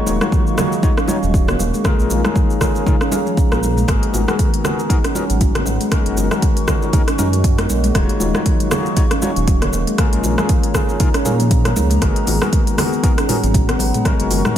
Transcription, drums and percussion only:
0.06 high bongo, high conga, cabasa
0.21 cross-stick, low bongo, high conga, cabasa
0.32 kick, cabasa
0.47 cabasa
0.58 cross-stick, high bongo, low bongo, low conga, cabasa
0.72 cabasa
0.82 kick, high conga, cabasa
0.98 cross-stick, cabasa
1.08 high bongo, high conga, cabasa
1.23 cabasa
1.34 kick, high conga, cabasa
1.48 cross-stick, low conga, cabasa
1.59 low bongo, cabasa
1.74 cabasa
1.84 kick, cross-stick, low bongo, low conga, cabasa
1.99 cabasa
2.10 high bongo, high conga, cabasa
2.24 cross-stick, low bongo, high conga, cabasa
2.36 kick, cabasa
2.50 cabasa
2.61 kick, cross-stick, high bongo, low bongo, low conga, cabasa
2.75 high bongo, cabasa
2.87 kick, low conga, cabasa
3.01 cross-stick, cabasa
3.12 low bongo, high conga, cabasa
3.27 cabasa
3.37 kick, cabasa
3.52 cross-stick, high bongo, high conga, cabasa
3.63 high conga, cabasa
3.77 high conga, cabasa
3.88 kick, cross-stick, closed hi-hat, low bongo, low conga, cabasa
4.03 closed hi-hat
4.14 high bongo, high conga, cabasa
4.28 cross-stick, low bongo, high conga, cabasa
4.39 kick, closed hi-hat, cabasa
4.54 closed hi-hat, cabasa
4.65 cross-stick, high bongo, low bongo, low conga, cabasa
4.79 cabasa
4.90 kick, closed hi-hat, high conga, cabasa
5.04 cross-stick, closed hi-hat, cabasa
5.15 high bongo, high conga, cabasa
5.30 closed hi-hat, cabasa
5.41 kick, closed hi-hat, high conga, cabasa
5.55 cross-stick, closed hi-hat, low conga, cabasa
5.66 low bongo, cabasa
5.81 closed hi-hat, cabasa
5.92 kick, cross-stick, closed hi-hat, low bongo, low conga, cabasa
6.06 closed hi-hat
6.17 high bongo, cabasa
6.31 cross-stick, low bongo, high conga, cabasa
6.42 kick, closed hi-hat, cabasa
6.57 closed hi-hat, cabasa
6.68 kick, cross-stick, high bongo, low bongo, low conga, cabasa
6.82 high bongo, cabasa
6.93 kick, closed hi-hat, low conga, cabasa
7.08 cross-stick, closed hi-hat, cabasa
7.18 low bongo, high conga, cabasa
7.33 closed hi-hat, cabasa
7.44 kick, closed hi-hat, cabasa
7.58 cross-stick, closed hi-hat, high bongo, high conga, cabasa
7.70 high conga, cabasa
7.84 closed hi-hat, high conga, cabasa
7.95 kick, cross-stick, closed hi-hat, low bongo, low conga, cabasa
8.09 closed hi-hat
8.20 high bongo, high conga, cabasa
8.34 cross-stick, low bongo, high conga, cabasa
8.46 kick, closed hi-hat, cabasa
8.60 closed hi-hat, cabasa
8.71 cross-stick, high bongo, low bongo, low conga, cabasa
8.86 cabasa
8.96 kick, closed hi-hat, high conga, cabasa
9.11 cross-stick, closed hi-hat, cabasa
9.22 high bongo, high conga, cabasa
9.36 closed hi-hat, cabasa
9.47 kick, closed hi-hat, high conga, cabasa
9.62 cross-stick, closed hi-hat, low conga, cabasa
9.73 low bongo, cabasa
9.87 closed hi-hat, cabasa
9.98 kick, cross-stick, closed hi-hat, low bongo, low conga, cabasa
10.13 closed hi-hat
10.24 high bongo, cabasa
10.38 cross-stick, low bongo, high conga, cabasa
10.49 kick, closed hi-hat, cabasa
10.63 closed hi-hat, cabasa
10.74 kick, cross-stick, high bongo, low bongo, low conga, cabasa
10.89 high bongo, cabasa
11.00 kick, closed hi-hat, low conga, cabasa
11.14 cross-stick, closed hi-hat, cabasa
11.25 low bongo, high conga, cabasa
11.40 closed hi-hat, cabasa
11.51 kick, closed hi-hat, cabasa
11.65 cross-stick, closed hi-hat, high bongo, high conga, cabasa
11.76 high conga, cabasa
11.90 closed hi-hat, high conga, cabasa
12.02 kick, cross-stick, closed hi-hat, low bongo, low conga, cabasa
12.16 closed hi-hat
12.27 open hi-hat, high bongo, high conga, cabasa
12.41 cross-stick, low bongo, high conga, cabasa
12.53 kick, closed hi-hat, cabasa
12.67 closed hi-hat, cabasa
12.78 cross-stick, open hi-hat, high bongo, low bongo, low conga, cabasa
12.93 cabasa
13.03 kick, closed hi-hat, high conga, cabasa
13.18 cross-stick, closed hi-hat, cabasa
13.29 mid tom, open hi-hat, high bongo, high conga, cabasa
13.44 closed hi-hat, cabasa
13.54 kick, closed hi-hat, mid tom, high conga, cabasa
13.69 cross-stick, closed hi-hat, low conga, cabasa
13.79 open hi-hat, low bongo, cabasa
13.94 closed hi-hat, mid tom, cabasa
14.05 kick, cross-stick, closed hi-hat, low bongo, low conga, cabasa
14.20 closed hi-hat
14.31 open hi-hat, high bongo, cabasa
14.45 cross-stick, mid tom, low bongo, high conga, cabasa

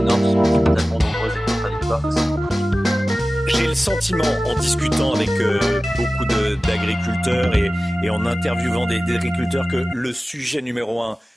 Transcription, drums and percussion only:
0.09 kick, snare, hi-hat pedal, ride
0.43 snare
0.54 high tom
0.66 floor tom
0.78 snare, hi-hat pedal
1.00 kick, crash
1.12 kick
1.47 snare, closed hi-hat
1.81 kick, open hi-hat
2.16 snare, closed hi-hat
2.50 kick, snare, open hi-hat
2.72 kick
2.85 snare, closed hi-hat
3.07 snare, open hi-hat
3.19 kick, open hi-hat
3.54 snare, closed hi-hat
3.76 open hi-hat
3.88 kick, open hi-hat
4.23 snare, closed hi-hat
4.45 open hi-hat
4.57 kick, open hi-hat
4.92 snare, closed hi-hat
5.14 snare, open hi-hat
5.26 kick, open hi-hat
5.61 snare, closed hi-hat
5.83 open hi-hat
5.95 kick, open hi-hat
6.29 snare, closed hi-hat
6.63 kick, crash
7.32 mid tom
7.43 floor tom
7.54 kick

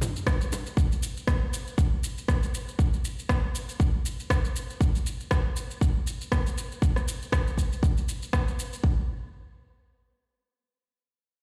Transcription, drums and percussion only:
0.01 mid tom, high bongo, low bongo, shaker
0.16 shaker
0.27 kick, cross-stick, low bongo, shaker
0.41 shaker
0.52 high bongo, low bongo, shaker
0.66 shaker
0.77 kick, shaker
0.92 shaker
1.03 shaker
1.17 shaker
1.27 kick, cross-stick, shaker
1.53 shaker
1.67 shaker
1.78 kick, shaker
2.04 shaker
2.18 shaker
2.28 kick, cross-stick, shaker
2.43 shaker
2.54 shaker
2.68 shaker
2.79 kick, shaker
2.94 shaker
3.05 shaker
3.19 shaker
3.29 kick, cross-stick, shaker
3.55 shaker
3.69 shaker
3.80 kick, shaker
4.06 shaker
4.20 shaker
4.30 kick, cross-stick, shaker
4.45 shaker
4.56 shaker
4.70 shaker
4.81 kick, shaker
4.95 shaker
5.06 shaker
5.20 shaker
5.31 kick, cross-stick, shaker
5.56 shaker
5.71 shaker
5.81 kick, shaker
6.07 shaker
6.21 shaker
6.32 kick, cross-stick, shaker
6.47 shaker
6.58 shaker
6.72 shaker
6.82 kick, shaker
6.96 cross-stick, shaker
7.08 shaker
7.22 shaker
7.32 kick, cross-stick, shaker
7.47 shaker
7.58 kick, shaker
7.73 shaker
7.83 kick, shaker
7.97 shaker
8.09 shaker
8.23 shaker
8.33 kick, cross-stick, shaker
8.48 shaker
8.59 shaker
8.73 shaker
8.84 kick

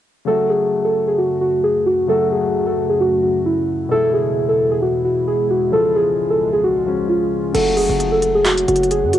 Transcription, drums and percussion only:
7.55 closed hi-hat, crash
7.77 open hi-hat
8.00 closed hi-hat
8.22 closed hi-hat
8.46 clap, closed hi-hat
8.58 closed hi-hat
8.68 closed hi-hat
8.76 closed hi-hat
8.83 closed hi-hat
8.91 closed hi-hat
9.13 closed hi-hat

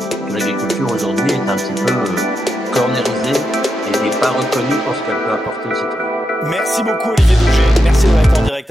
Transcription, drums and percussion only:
0.00 shaker
0.11 snare, closed hi-hat, shaker
0.29 shaker
0.40 shaker
0.59 shaker
0.70 snare, closed hi-hat, shaker
0.87 closed hi-hat, shaker
0.99 shaker
1.17 closed hi-hat, shaker
1.29 snare, closed hi-hat, shaker
1.47 shaker
1.58 shaker
1.77 closed hi-hat, shaker
1.87 snare, closed hi-hat, shaker
2.05 closed hi-hat, shaker
2.17 shaker
2.36 shaker
2.47 snare, closed hi-hat, shaker
2.66 shaker
2.75 snare, shaker
2.95 shaker
3.05 snare, closed hi-hat, shaker
3.24 closed hi-hat, shaker
3.33 snare, shaker
3.54 closed hi-hat, shaker
3.64 snare, closed hi-hat, shaker
3.83 shaker
3.94 snare, shaker
4.12 closed hi-hat, shaker
4.23 snare, closed hi-hat, shaker
4.41 closed hi-hat, shaker
4.52 snare, shaker
4.71 shaker
7.18 kick, closed hi-hat, crash
7.76 snare, closed hi-hat
7.95 closed hi-hat
8.06 snare
8.24 kick, closed hi-hat
8.35 closed hi-hat

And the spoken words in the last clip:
que l'agriculture aujourd'hui est un petit peu euh, cornérisée et, et pas reconnue pour ce qu'elle peut apporter aux citoyens. Merci beaucoup Olivier Daugé. Merci d'avoir été en direct